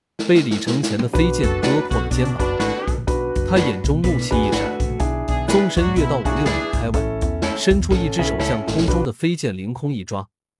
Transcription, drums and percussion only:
0.19 snare
0.35 snare
0.51 snare
0.67 snare
0.83 snare
0.99 mid tom
1.15 kick, closed hi-hat
1.43 kick, closed hi-hat
1.63 snare, closed hi-hat
1.91 kick, closed hi-hat
2.11 kick, closed hi-hat
2.25 closed hi-hat
2.40 kick, closed hi-hat
2.60 snare, closed hi-hat
2.88 kick, closed hi-hat
3.08 kick, closed hi-hat
3.35 kick, closed hi-hat
3.56 snare, closed hi-hat
3.84 kick, closed hi-hat
4.04 kick, closed hi-hat
4.18 snare
4.32 kick, closed hi-hat
4.42 snare
4.52 snare, closed hi-hat
4.80 kick, closed hi-hat
4.99 kick, closed hi-hat
5.28 kick, closed hi-hat
5.48 snare, closed hi-hat
5.77 kick, closed hi-hat
5.96 kick, closed hi-hat
6.25 kick, closed hi-hat
6.35 snare
6.46 snare, closed hi-hat
6.73 kick, closed hi-hat
6.94 kick, closed hi-hat
7.21 kick, closed hi-hat
7.42 snare, closed hi-hat
7.71 kick, closed hi-hat
7.91 kick, snare
8.39 snare
8.68 snare
8.78 snare
8.88 kick, closed hi-hat

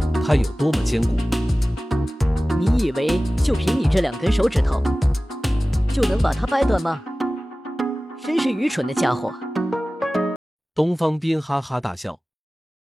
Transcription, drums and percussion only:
0.01 maracas
0.15 maracas
0.31 kick, maracas
0.44 closed hi-hat, maracas
0.60 maracas
0.73 kick, snare, maracas
0.90 maracas
1.02 kick, closed hi-hat, maracas
1.19 maracas
1.32 snare
1.49 kick, maracas
1.62 closed hi-hat, maracas
1.78 maracas
1.91 maracas
2.07 maracas
2.20 kick, closed hi-hat, maracas
2.37 maracas
2.50 maracas
2.66 kick, maracas
2.79 closed hi-hat, maracas
2.95 maracas
3.09 snare, maracas
3.25 maracas
3.38 kick, closed hi-hat, maracas
3.55 maracas
3.68 snare
3.84 kick, maracas
3.97 closed hi-hat, maracas
4.13 maracas
4.26 kick, maracas
4.43 maracas
4.56 kick, closed hi-hat, maracas
4.72 maracas
4.86 maracas
5.02 kick, maracas
5.15 closed hi-hat, maracas
5.31 maracas
5.44 kick, snare, maracas
5.61 maracas
5.73 kick, closed hi-hat, maracas
5.90 maracas
6.03 snare
6.19 kick, maracas
6.32 closed hi-hat, maracas
6.49 maracas
6.62 maracas
6.78 maracas

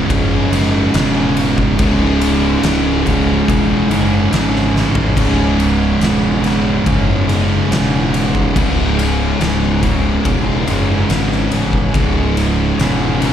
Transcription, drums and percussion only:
0.10 kick, ride
0.53 ride
0.94 snare, ride
1.37 ride
1.58 kick
1.79 kick, ride
2.21 ride
2.63 snare, ride
3.06 kick, ride
3.48 kick, ride
3.91 ride
4.33 snare, ride
4.56 snare
4.76 snare
4.95 floor tom
5.17 kick, ride, crash
5.60 ride
6.01 snare, ride
6.44 snare, ride
6.86 kick, ride
7.29 ride
7.72 snare, ride
8.14 ride
8.35 kick
8.56 kick, ride
8.99 ride
9.41 snare, ride
9.83 kick, ride
10.25 kick, ride
10.68 ride
11.10 snare, ride
11.32 snare
11.52 ride
11.73 kick
11.94 kick, ride
12.37 ride
12.79 snare, ride
13.22 snare, ride

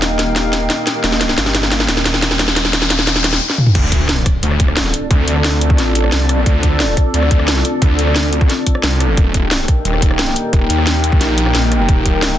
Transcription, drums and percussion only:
0.02 snare, closed hi-hat
0.19 snare, closed hi-hat
0.36 snare, closed hi-hat
0.53 snare, closed hi-hat
0.70 snare, closed hi-hat
0.87 snare, closed hi-hat
1.04 snare, closed hi-hat
1.12 snare
1.21 snare, closed hi-hat
1.29 snare
1.38 snare, closed hi-hat
1.46 snare
1.55 snare, closed hi-hat
1.63 snare
1.72 snare, closed hi-hat
1.80 snare
1.89 snare, closed hi-hat
1.97 snare
2.06 snare, closed hi-hat
2.14 snare
2.22 snare, closed hi-hat
2.31 snare
2.39 snare, closed hi-hat
2.48 snare
2.56 snare, closed hi-hat
2.65 snare
2.73 snare, closed hi-hat
2.82 snare
2.90 snare, closed hi-hat
2.99 snare
3.07 snare, closed hi-hat
3.16 snare
3.24 snare, closed hi-hat
3.33 snare
3.50 snare
3.58 mid tom
3.67 mid tom
3.75 kick, closed hi-hat, crash
3.92 kick, closed hi-hat
4.09 snare, closed hi-hat
4.26 kick, cross-stick, closed hi-hat
4.43 closed hi-hat
4.51 cross-stick
4.60 kick, closed hi-hat
4.68 cross-stick
4.77 snare, closed hi-hat
4.85 snare
4.94 closed hi-hat
5.11 kick, closed hi-hat
5.28 closed hi-hat
5.36 cross-stick
5.45 snare, closed hi-hat
5.61 closed hi-hat
5.70 kick
5.78 snare, closed hi-hat
5.95 closed hi-hat
6.04 cross-stick
6.12 snare, closed hi-hat
6.29 cross-stick, closed hi-hat
6.46 kick, closed hi-hat
6.63 kick, closed hi-hat
6.80 snare, closed hi-hat
6.97 kick, cross-stick, closed hi-hat
7.14 closed hi-hat
7.22 cross-stick
7.31 kick, closed hi-hat
7.39 cross-stick
7.48 snare, closed hi-hat
7.56 snare
7.65 closed hi-hat
7.82 kick, closed hi-hat
7.99 closed hi-hat
8.07 cross-stick
8.16 snare, closed hi-hat
8.33 closed hi-hat
8.41 kick
8.50 snare, closed hi-hat
8.67 kick, closed hi-hat
8.75 cross-stick
8.84 snare, closed hi-hat
9.00 cross-stick, closed hi-hat
9.17 kick, closed hi-hat
9.34 kick, closed hi-hat
9.51 snare, closed hi-hat
9.68 kick, cross-stick, closed hi-hat
9.85 closed hi-hat
9.94 cross-stick
10.02 kick, closed hi-hat
10.11 cross-stick
10.19 snare, closed hi-hat
10.28 snare
10.36 closed hi-hat
10.53 kick, closed hi-hat
10.70 closed hi-hat
10.78 cross-stick
10.87 snare, closed hi-hat
11.04 closed hi-hat
11.12 kick
11.21 snare, closed hi-hat
11.38 closed hi-hat
11.46 cross-stick
11.55 snare, closed hi-hat
11.72 cross-stick, closed hi-hat
11.89 kick, closed hi-hat
12.06 kick, closed hi-hat
12.22 snare, closed hi-hat

